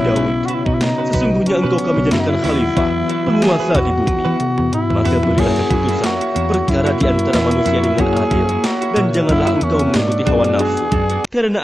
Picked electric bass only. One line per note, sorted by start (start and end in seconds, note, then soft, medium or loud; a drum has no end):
0.01 0.12 A#1 medium
0.16 0.40 B1 loud
0.66 0.91 B2 medium
1.14 1.38 B1 medium
1.46 muted picked electric bass stroke soft
1.64 1.75 B2 medium
1.97 2.08 B1 medium
2.12 2.36 F#2 medium
2.44 2.69 D#2 medium
2.77 3.01 E2 loud
3.28 3.52 E3 medium
3.75 3.99 E2 medium
4.07 muted picked electric bass stroke soft
4.25 4.36 E3 loud
4.58 4.69 E2 medium
4.91 5.02 E2 medium
5.05 5.19 E2 medium
5.23 5.34 F2 medium
5.38 5.62 F#2 loud
5.71 5.95 F#2 loud
6.36 6.60 E2 loud
6.68 6.93 F#2 loud
7.01 7.26 F#2 medium
7.34 7.58 E2 medium
7.66 7.91 F2 loud
7.99 8.23 F#2 loud
8.31 8.56 F#2 medium
8.97 9.21 A#2 medium
9.29 9.54 F#2 loud
9.62 9.86 E2 loud
9.95 10.19 G#2 medium
10.27 10.76 F#2 medium
10.92 11.17 F#2 loud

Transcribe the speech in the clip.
Daud, sesungguhnya engkau kami jadikan khalifah, penguasa di bumi. Maka berilah keputusan perkara di antara manusia dengan adil, dan janganlah engkau mengikuti hawa nafsu, karena